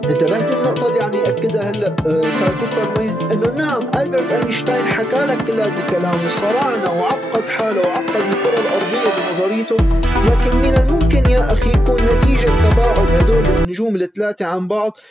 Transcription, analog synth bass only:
\new Staff \with { instrumentName = "Analog synth bass" } { \clef bass \time 4/4 \key e \phrygian \tempo 4 = 123 r8 e,,16 e,,16 r8 e,,16 e,16 r8 e,,16 e,,16 r8 e,,16 e,,16 | r8 f,,16 r8. f,,16 f,,16 r8 a,,16 a,,16 r8 f,,16 r16 | r4. r16 f,16 r2 | r2 r8. a,,16 r4 |
r4. r16 f,16 r2 | r8 e,,16 e,,16 r8 e,,16 e,,16 r8 a,,16 a,,16 r8 e,,16 e,,16 | r8 e,,16 e,,16 r8 e,,16 e,16 r8 e,,16 e,,16 r8 d,,16 d,,16 | }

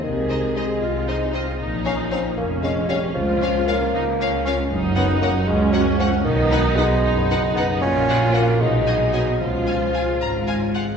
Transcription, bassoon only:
\new Staff \with { instrumentName = "Bassoon" } { \clef bass \time 6/8 \key bes \dorian \tempo 4. = 77 ees4 aes4. c'8 | r8 des'8 c'8 bes8 aes8 g8 | f4 bes4. des'8 | \key fis \major r8 b8 ais8 gis8 fis8 eis8 |
dis4 gis4. b8 | cis'4 ais8 gis4 fis8 | eis2~ eis8 r8 | }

